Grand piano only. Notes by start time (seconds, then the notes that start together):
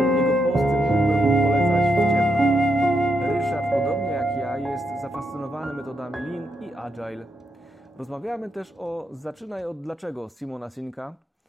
Already playing: F#3 C4 G#4
0.55 C#2
0.89 G#2
1.23 C#3
1.59 F3
1.97 G#3
2.39 C#4
2.82 F4
3.28 G#4
3.72 C#5
4.18 F5
4.65 G#5
5.14 C#6
5.63 F6
6.14 G#6